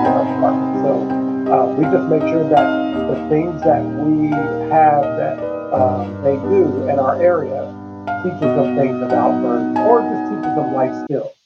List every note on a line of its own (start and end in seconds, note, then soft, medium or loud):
0.03 2.89 C3 medium
0.03 2.18 C5 medium
0.03 1.45 D#5 medium
0.03 1.08 G5 medium
0.38 1.08 C4 medium
0.73 2.17 G3 medium
1.10 1.81 C4 medium
1.10 1.44 G5 medium
1.46 2.89 G4 medium
1.46 1.81 D#5 medium
1.83 2.56 C4 medium
1.83 2.18 F5 medium
2.20 2.91 D#4 medium
2.20 2.55 D#5 medium
2.57 2.92 C4 medium
2.57 2.91 D#5 medium
2.57 2.94 F5 loud
2.93 5.71 D#2 soft
2.93 4.33 G4 soft
2.93 3.67 D#5 medium
3.62 5.71 A#2 soft
3.62 5.71 G3 soft
3.62 5.72 D#4 soft
3.62 4.37 G5 medium
4.32 5.00 F5 medium
4.37 5.72 A#4 medium
5.03 5.41 D#5 medium
5.38 6.04 D5 medium
5.42 6.72 B4 medium
5.76 8.40 G2 medium
6.43 8.40 G3 soft
6.43 8.39 B3 soft
6.43 8.40 D4 soft
8.07 8.44 F5 medium
8.42 11.07 B2 medium
8.42 9.75 F#4 medium
8.42 9.13 D#5 medium
9.10 11.07 F#3 medium
9.10 11.07 B3 soft
9.10 11.07 D#4 medium
9.10 9.80 F#5 medium
9.76 11.07 D#5 medium
9.76 10.46 G#5 medium
10.43 11.07 F#5 medium